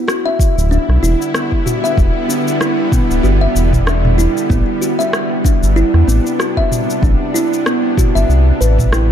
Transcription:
0.00 4.46 D3 medium
0.00 9.12 G3 medium
0.00 4.46 B3 medium
0.00 4.46 E4 medium
0.08 0.25 F#4 medium
0.08 cross-stick loud
0.08 shaker soft
0.26 0.39 E5 medium
0.39 kick loud
0.39 shaker medium
0.57 0.78 D1 medium
0.57 shaker soft
0.71 0.88 D4 medium
0.71 shaker soft
0.89 0.99 B1 medium
0.89 cross-stick soft
1.03 1.15 E1 medium
1.03 1.13 E4 medium
1.03 shaker medium
1.22 shaker soft
1.34 1.44 B3 medium
1.34 cross-stick loud
1.34 shaker soft
1.52 kick medium
1.66 1.83 F#4 medium
1.66 mid tom medium
1.66 shaker medium
1.84 1.97 E5 medium
1.84 shaker soft
1.97 2.10 E1 medium
1.97 kick loud
1.97 shaker soft
2.29 2.46 D4 medium
2.29 shaker medium
2.48 shaker soft
2.61 2.71 E4 medium
2.61 cross-stick loud
2.61 shaker soft
2.92 3.02 B3 medium
2.92 kick loud
2.92 mid tom medium
2.92 shaker medium
3.10 3.20 D1 medium
3.10 shaker soft
3.23 3.47 G1 medium
3.23 3.41 F#4 medium
3.23 shaker soft
3.41 3.55 E5 medium
3.55 4.28 E1 medium
3.55 shaker medium
3.73 kick medium
3.73 mid tom medium
3.73 shaker soft
3.87 4.04 D4 medium
3.87 cross-stick medium
3.87 shaker soft
4.05 mid tom medium
4.18 4.29 E4 loud
4.18 shaker medium
4.37 shaker soft
4.50 4.63 A1 medium
4.50 9.12 C3 medium
4.50 4.60 B3 medium
4.50 9.12 B3 medium
4.50 9.12 D4 medium
4.50 kick loud
4.50 shaker soft
4.81 4.98 F#4 medium
4.81 shaker medium
4.99 5.12 E5 medium
4.99 shaker soft
5.13 cross-stick loud
5.13 shaker soft
5.44 5.62 D4 medium
5.44 kick loud
5.44 shaker medium
5.62 5.83 G1 medium
5.62 shaker soft
5.76 5.86 E4 loud
5.76 shaker soft
5.94 6.04 E2 medium
5.94 cross-stick soft
6.08 6.20 A1 medium
6.08 6.18 B3 medium
6.08 shaker medium
6.27 shaker soft
6.39 6.56 F#4 medium
6.39 cross-stick medium
6.39 shaker soft
6.57 6.70 E5 medium
6.57 kick medium
6.72 mid tom medium
6.72 shaker medium
6.90 shaker soft
7.03 7.15 A1 medium
7.03 7.20 D4 medium
7.03 kick loud
7.03 shaker soft
7.34 7.45 E4 medium
7.34 shaker medium
7.53 shaker soft
7.66 7.76 B3 medium
7.66 cross-stick loud
7.66 shaker soft
7.98 8.15 F#4 medium
7.98 kick loud
7.98 mid tom medium
7.98 shaker medium
8.15 8.25 G1 medium
8.15 8.28 E5 medium
8.15 shaker soft
8.29 8.52 C2 medium
8.29 shaker soft
8.61 9.10 A1 medium
8.61 8.77 B4 medium
8.61 shaker medium
8.79 kick medium
8.79 mid tom medium
8.79 shaker soft
8.92 9.09 E4 medium
8.92 cross-stick medium
8.92 shaker soft

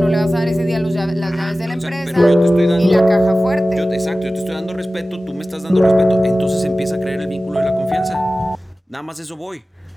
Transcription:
0.00 2.11 E3 medium
0.00 2.13 B3 medium
0.00 2.15 F#4 medium
0.00 2.17 G4 medium
0.00 2.22 D5 medium
2.16 2.89 F3 medium
2.16 2.89 F4 medium
2.16 2.90 G#4 medium
2.22 2.91 B4 medium
2.22 2.92 D5 medium
2.83 5.68 F#3 medium
2.83 5.70 F#4 medium
2.91 5.72 A4 medium
2.91 5.74 C#5 medium
2.98 5.76 E5 medium
5.70 8.54 F#3 medium
5.70 8.55 F#4 medium
5.76 8.55 A4 medium
5.76 8.55 C#5 medium
5.84 7.54 E5 medium
7.56 7.88 E5 medium
7.92 8.12 F#5 medium
8.14 8.55 A5 medium

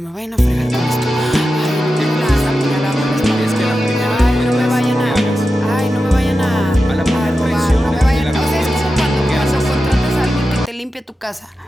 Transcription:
0.38 1.31 B2 medium
0.38 4.16 D#3 medium
0.38 4.16 A3 medium
0.38 4.16 B3 medium
0.38 4.16 C#5 medium
0.38 kick medium
0.38 ride medium
0.70 1.04 F#4 medium
0.70 ride medium
0.74 1.03 A4 medium
1.02 1.33 F#4 medium
1.02 ride medium
1.06 1.35 A4 medium
1.33 2.26 D#3 medium
1.33 1.64 F#4 medium
1.33 1.66 A4 medium
1.33 snare loud
1.33 ride medium
1.65 1.96 D#4 medium
1.65 1.98 F#4 medium
1.65 ride medium
1.97 2.28 D#4 medium
1.97 2.30 F#4 medium
1.97 ride medium
2.29 3.22 C#3 medium
2.29 2.59 D#4 medium
2.29 2.61 F#4 medium
2.29 kick medium
2.29 ride medium
2.61 2.92 B3 medium
2.61 2.93 D4 medium
2.61 ride medium
2.92 3.25 D4 medium
2.92 ride medium
2.96 3.24 B3 medium
3.23 4.16 A2 medium
3.23 3.55 B3 medium
3.23 snare medium
3.23 ride medium
3.28 3.57 D4 medium
3.56 5.44 B3 medium
3.56 ride medium
3.88 ride medium
4.18 5.12 B2 medium
4.18 4.51 E3 medium
4.18 4.51 D4 medium
4.18 4.51 A#4 medium
4.18 4.51 C5 medium
4.18 kick loud
4.18 ride medium
4.51 7.97 D#3 medium
4.51 7.97 B3 medium
4.51 7.97 C#4 medium
4.51 7.97 A4 medium
4.51 ride medium
4.84 ride medium
5.15 6.08 G#2 medium
5.15 snare loud
5.15 ride medium
5.47 ride medium
5.79 ride medium
6.11 7.03 F#2 medium
6.11 kick medium
6.11 ride medium
6.43 ride medium
6.74 kick medium
6.74 snare soft
6.74 ride medium
7.06 7.98 E2 loud
7.06 snare medium
7.06 ride medium
7.38 ride medium
7.69 kick medium
7.69 ride medium
7.99 8.93 D#2 medium
7.99 10.66 D#3 medium
7.99 10.66 A3 medium
7.99 10.66 B3 medium
7.99 10.66 C#5 medium
7.99 kick loud
7.99 ride medium
8.33 8.65 F#4 medium
8.33 8.65 A4 medium
8.33 ride medium
8.65 8.95 F#4 medium
8.65 8.96 A4 medium
8.65 ride medium
8.96 9.88 C#2 medium
8.96 9.27 F#4 medium
8.96 9.28 A4 medium
8.96 snare loud
8.96 ride medium
9.29 9.59 D#4 medium
9.29 9.61 F#4 medium
9.29 ride medium
9.60 9.92 D#4 medium
9.60 ride medium
9.65 9.93 F#4 medium
9.92 10.66 B1 medium
9.92 10.23 D#4 medium
9.92 kick medium
9.92 snare soft
9.92 ride medium
9.96 10.25 F#4 medium
10.24 10.55 B3 medium
10.24 10.56 D4 medium
10.24 ride medium
10.56 10.66 B3 medium
10.56 10.66 D4 medium
10.56 ride medium

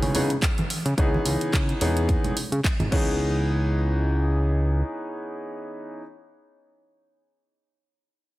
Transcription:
0.00 0.36 C#3 medium
0.00 0.11 E3 medium
0.00 0.11 B3 medium
0.00 0.12 C#4 medium
0.00 0.12 D#4 medium
0.00 0.12 G#4 medium
0.00 open hi-hat medium
0.00 low conga medium
0.14 0.28 E3 medium
0.14 0.28 B3 medium
0.14 0.28 C#4 medium
0.14 0.29 D#4 medium
0.14 0.29 G#4 medium
0.14 open hi-hat loud
0.14 low conga medium
0.30 closed hi-hat soft
0.42 kick loud
0.42 clap loud
0.42 closed hi-hat medium
0.58 closed hi-hat soft
0.58 high conga medium
0.70 open hi-hat loud
0.85 0.94 C#3 medium
0.85 closed hi-hat soft
0.98 1.18 C#2 medium
0.98 1.78 E3 medium
0.98 1.78 B3 medium
0.98 1.78 C#4 medium
0.98 1.79 D#4 medium
0.98 1.79 G#4 medium
0.98 kick loud
0.98 closed hi-hat medium
1.14 high conga medium
1.25 1.36 C#2 loud
1.25 open hi-hat loud
1.41 1.51 C#3 soft
1.41 closed hi-hat soft
1.53 1.74 C#3 medium
1.53 kick loud
1.53 clap loud
1.53 closed hi-hat medium
1.69 closed hi-hat soft
1.81 2.17 E2 medium
1.81 2.34 E3 medium
1.81 2.34 B3 medium
1.81 2.34 C#4 medium
1.81 2.34 D#4 medium
1.81 2.34 G#4 medium
1.81 open hi-hat loud
1.81 low conga medium
1.97 closed hi-hat soft
2.09 kick loud
2.09 closed hi-hat medium
2.24 closed hi-hat soft
2.24 low conga medium
2.37 open hi-hat loud
2.52 2.61 C#3 medium
2.52 closed hi-hat soft
2.64 kick loud
2.64 clap loud
2.64 closed hi-hat medium
2.80 2.88 G#2 medium
2.80 closed hi-hat soft
2.80 high conga medium
2.80 low conga medium
2.91 4.82 C#2 medium
2.91 5.98 E3 medium
2.91 5.99 B3 medium
2.91 6.00 C#4 medium
2.91 6.01 D#4 medium
2.91 6.01 G#4 medium
2.91 kick loud
2.91 crash medium

